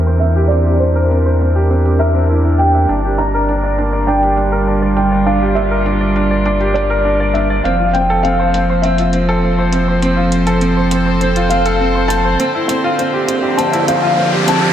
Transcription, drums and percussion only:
0.22 closed hi-hat
0.52 closed hi-hat
0.82 closed hi-hat
1.11 closed hi-hat
1.41 closed hi-hat
1.71 closed hi-hat
1.85 closed hi-hat
2.00 closed hi-hat
2.59 closed hi-hat
2.89 closed hi-hat
3.19 closed hi-hat
3.49 closed hi-hat
3.79 closed hi-hat
4.08 closed hi-hat
4.23 closed hi-hat
4.37 closed hi-hat
4.97 closed hi-hat
5.27 closed hi-hat
5.56 closed hi-hat
5.86 closed hi-hat
6.16 closed hi-hat
6.46 closed hi-hat
6.61 closed hi-hat
6.76 closed hi-hat
7.35 closed hi-hat
7.65 closed hi-hat
7.95 closed hi-hat
8.25 closed hi-hat
8.54 closed hi-hat
8.83 closed hi-hat
8.98 closed hi-hat
9.13 closed hi-hat
9.72 closed hi-hat
10.02 closed hi-hat
10.32 closed hi-hat
10.47 closed hi-hat
10.61 closed hi-hat
10.91 closed hi-hat
11.21 closed hi-hat
11.36 closed hi-hat
11.51 closed hi-hat
11.66 closed hi-hat
12.10 closed hi-hat
12.40 closed hi-hat
12.69 closed hi-hat
12.99 closed hi-hat
13.28 closed hi-hat
13.59 closed hi-hat
13.73 closed hi-hat
13.88 closed hi-hat
14.48 closed hi-hat

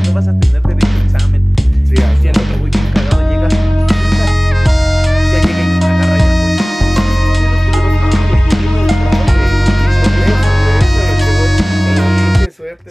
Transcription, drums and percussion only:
0.04 closed hi-hat
0.42 kick, closed hi-hat
0.81 snare, closed hi-hat
1.19 closed hi-hat
1.58 kick, closed hi-hat
1.96 snare, closed hi-hat
2.34 snare, closed hi-hat
2.73 snare, closed hi-hat
2.96 snare
3.11 kick, closed hi-hat
3.50 snare, closed hi-hat
3.89 snare, closed hi-hat
4.12 snare
4.27 closed hi-hat
4.66 kick, closed hi-hat
5.04 closed hi-hat
5.42 snare, closed hi-hat
5.81 closed hi-hat
6.03 closed hi-hat
6.20 kick, closed hi-hat
6.58 snare, closed hi-hat
6.96 snare, closed hi-hat
7.34 closed hi-hat
7.73 closed hi-hat
8.12 snare, closed hi-hat
8.33 kick
8.50 snare, closed hi-hat
8.89 snare, closed hi-hat
9.12 snare
9.27 kick, closed hi-hat
9.66 snare, closed hi-hat
10.04 snare, closed hi-hat
10.27 snare
10.43 closed hi-hat
10.81 kick, closed hi-hat
11.19 closed hi-hat
11.58 snare, closed hi-hat
11.96 closed hi-hat
12.18 closed hi-hat
12.35 kick, closed hi-hat

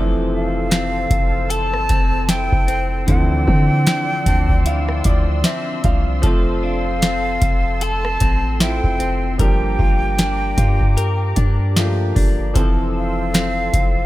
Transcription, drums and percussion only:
0.71 snare, closed hi-hat
1.10 kick, closed hi-hat
1.50 closed hi-hat
1.74 cross-stick
1.89 kick, closed hi-hat
2.29 snare, closed hi-hat
2.52 kick
2.68 closed hi-hat
3.08 kick, closed hi-hat
3.48 kick
3.87 snare, closed hi-hat
4.26 kick, closed hi-hat
4.49 kick
4.66 closed hi-hat
4.89 cross-stick
5.04 kick, closed hi-hat
5.44 snare, closed hi-hat
5.84 kick, closed hi-hat
6.23 kick, closed hi-hat
7.02 snare, closed hi-hat
7.42 kick, closed hi-hat
7.81 closed hi-hat
8.05 cross-stick
8.20 kick, closed hi-hat
8.60 snare, closed hi-hat
8.84 kick
9.00 closed hi-hat
9.39 kick, closed hi-hat
9.79 kick
10.19 snare, closed hi-hat
10.58 kick, closed hi-hat
10.81 kick
10.98 closed hi-hat
11.36 kick, closed hi-hat
11.76 snare, closed hi-hat
12.16 kick, open hi-hat
12.55 kick, closed hi-hat
13.34 snare, closed hi-hat
13.73 kick, closed hi-hat

